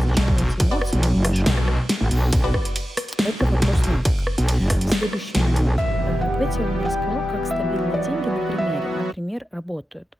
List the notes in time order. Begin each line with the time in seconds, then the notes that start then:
Already playing: B1
0.17 B1, snare, closed hi-hat, ride
0.28 kick
0.38 closed hi-hat
0.60 kick, closed hi-hat, ride
0.71 F#4 B4 D5
0.81 cross-stick
0.93 B1, closed hi-hat
1.03 closed hi-hat, ride
1.14 F#1
1.25 cross-stick, open hi-hat
1.36 closed hi-hat
1.46 B1, snare, closed hi-hat, ride
1.57 cross-stick
1.68 cross-stick
1.89 snare, closed hi-hat, ride
2.01 A1
2.11 B1, closed hi-hat
2.33 B1, kick, closed hi-hat, ride
2.44 F#4 B4 D5
2.54 kick, cross-stick
2.65 closed hi-hat
2.76 closed hi-hat, ride
2.97 cross-stick, open hi-hat
3.08 closed hi-hat
3.19 snare, closed hi-hat, ride
3.40 B1, cross-stick
3.62 B1, snare, closed hi-hat, ride
3.73 kick
3.84 closed hi-hat
4.05 kick, closed hi-hat, ride
4.27 cross-stick
4.38 B1, closed hi-hat
4.48 closed hi-hat, ride
4.60 F#1
4.70 kick, cross-stick, open hi-hat
4.81 closed hi-hat
4.92 snare, closed hi-hat, ride
5.03 cross-stick
5.13 cross-stick
5.35 B1, snare, closed hi-hat, ride
5.56 closed hi-hat
5.78 E3 G3 B3 G4 E5, impact
6.21 F#5
6.86 G5
7.50 F#3 B3 F#4 E5
7.94 D5
8.58 E5